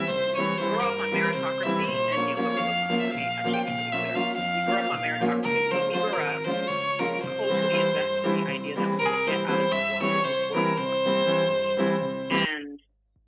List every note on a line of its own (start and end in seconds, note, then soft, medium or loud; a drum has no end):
0.07 0.52 C2 medium
0.07 0.34 C5 loud
0.07 kick medium
0.23 snare soft
0.35 0.52 E3 medium
0.35 0.52 G3 soft
0.35 0.53 C4 soft
0.35 0.53 E4 medium
0.35 0.59 C#5 medium
0.35 snare soft
0.48 snare soft
0.58 0.74 E3 medium
0.58 0.75 G3 medium
0.58 0.75 C4 medium
0.58 0.75 E4 medium
0.58 0.81 C5 medium
0.58 snare soft
0.71 snare soft
0.80 1.13 G2 medium
0.80 1.34 A#4 medium
0.80 snare soft
0.97 snare soft
1.11 1.28 E3 medium
1.11 1.28 G3 medium
1.11 1.28 C4 medium
1.11 1.28 E4 medium
1.11 snare soft
1.33 1.66 C2 loud
1.33 1.64 C5 medium
1.33 kick medium
1.33 snare soft
1.63 1.81 E3 medium
1.63 1.81 G3 medium
1.63 1.82 C4 medium
1.63 1.82 E4 medium
1.63 1.85 E5 medium
1.63 snare soft
1.77 snare soft
1.86 2.31 A#1 medium
1.86 2.14 C5 loud
1.86 kick medium
2.12 2.31 F3 soft
2.12 2.34 C#5 medium
2.16 2.31 A#3 soft
2.16 2.32 C#4 soft
2.16 2.32 F4 medium
2.16 snare soft
2.35 2.52 F3 medium
2.35 2.52 A#3 soft
2.35 2.53 C#4 medium
2.35 2.53 F4 medium
2.35 2.59 C#5 medium
2.35 snare soft
2.50 snare soft
2.57 2.92 F2 medium
2.57 2.99 F5 loud
2.57 snare soft
2.89 3.06 F3 medium
2.89 3.06 A#3 medium
2.89 3.07 C#4 medium
2.89 3.07 F4 medium
2.89 snare soft
3.00 3.12 E5 medium
3.00 snare soft
3.11 3.46 A#1 loud
3.11 3.55 F5 medium
3.11 kick medium
3.15 snare soft
3.44 3.60 F3 medium
3.44 3.60 A#3 medium
3.44 3.61 C#4 medium
3.44 3.61 F4 medium
3.44 snare soft
3.54 3.64 G5 medium
3.64 4.10 A#1 medium
3.64 3.94 F5 loud
3.64 kick medium
3.92 4.09 F3 medium
3.92 4.09 A#3 soft
3.92 4.09 C#4 soft
3.92 4.09 F4 medium
3.92 4.16 E5 medium
3.92 snare soft
4.14 4.30 F3 medium
4.14 4.31 A#3 medium
4.14 4.31 C#4 medium
4.14 4.32 F4 medium
4.14 4.36 F5 loud
4.14 snare soft
4.28 snare soft
4.36 4.70 F2 medium
4.36 5.18 F5 loud
4.36 snare soft
4.66 4.83 F3 medium
4.66 4.84 A#3 soft
4.66 4.84 C#4 medium
4.66 4.85 F4 medium
4.66 snare soft
4.81 snare soft
4.92 5.24 A#1 loud
4.92 kick medium
4.92 snare soft
5.20 5.37 F3 medium
5.20 5.38 A#3 medium
5.20 5.38 C#4 medium
5.20 5.38 F4 medium
5.20 snare soft
5.43 5.88 C#2 medium
5.43 5.72 A#4 loud
5.43 kick medium
5.71 5.87 F3 medium
5.71 5.88 G#3 medium
5.71 5.88 C#4 soft
5.71 5.88 F4 medium
5.71 5.91 C5 medium
5.71 snare soft
5.91 6.09 F3 medium
5.91 6.09 G#3 medium
5.91 6.10 C#4 medium
5.91 6.10 F4 medium
5.91 6.14 C5 loud
5.91 snare soft
6.06 snare soft
6.13 6.49 G#1 medium
6.13 6.46 A#4 medium
6.13 snare soft
6.44 6.63 F3 medium
6.44 6.63 G#3 medium
6.44 6.63 C#4 medium
6.44 6.64 F4 medium
6.44 6.69 C5 medium
6.44 snare soft
6.67 7.02 C#2 loud
6.67 7.00 C#5 medium
6.67 kick medium
6.67 snare soft
6.99 7.16 F3 medium
6.99 7.16 G#3 medium
6.99 7.17 C#4 medium
6.99 7.17 F4 medium
6.99 7.22 A#4 medium
6.99 snare soft
7.22 7.66 C2 medium
7.22 8.74 C5 loud
7.22 kick medium
7.37 snare soft
7.49 7.65 E3 medium
7.49 7.66 G3 medium
7.49 7.66 C4 soft
7.49 7.66 E4 medium
7.49 snare soft
7.62 snare soft
7.72 7.87 E3 medium
7.72 7.88 G3 medium
7.72 7.88 C4 medium
7.72 7.88 E4 medium
7.72 snare soft
7.94 8.26 G2 medium
7.94 snare soft
8.11 snare soft
8.24 8.40 E3 medium
8.24 8.41 G3 medium
8.24 8.41 C4 medium
8.24 8.41 E4 medium
8.47 8.80 C2 medium
8.47 kick medium
8.47 snare soft
8.64 snare soft
8.76 8.93 E3 medium
8.76 8.93 G3 medium
8.76 8.94 C4 medium
8.76 8.94 E4 medium
8.76 snare soft
8.90 snare soft
8.99 9.43 C2 medium
8.99 9.07 A#4 loud
9.06 9.15 G#4 medium
9.13 9.29 A#4 loud
9.26 9.43 E3 medium
9.26 9.43 G3 medium
9.26 9.43 C4 medium
9.26 9.43 E4 medium
9.26 9.47 C5 medium
9.47 9.64 E3 medium
9.47 9.64 G3 medium
9.47 9.65 C4 medium
9.47 9.65 E4 medium
9.47 9.73 C5 loud
9.72 10.04 G2 medium
9.72 10.01 E5 loud
10.00 10.17 E3 medium
10.00 10.17 G3 medium
10.00 10.18 C4 medium
10.00 10.18 E4 medium
10.00 10.25 C#5 loud
10.24 10.57 C2 medium
10.24 10.54 C5 loud
10.54 10.71 E3 medium
10.54 10.71 G3 medium
10.54 10.72 C4 medium
10.54 10.72 E4 medium
10.54 10.79 A#4 medium
10.77 11.20 C2 medium
10.77 12.32 C5 loud
11.05 11.20 E3 soft
11.05 11.21 G3 medium
11.05 11.21 C4 medium
11.05 11.21 E4 medium
11.26 11.42 E3 medium
11.26 11.42 G3 medium
11.26 11.42 C4 medium
11.26 11.43 E4 medium
11.48 11.80 G2 medium
11.77 11.94 E3 medium
11.77 11.95 G3 medium
11.77 11.95 C4 medium
11.77 11.95 E4 medium
12.01 12.33 C2 loud
12.30 12.45 E3 medium
12.30 12.45 G3 medium
12.30 12.45 C4 medium
12.30 12.45 E4 medium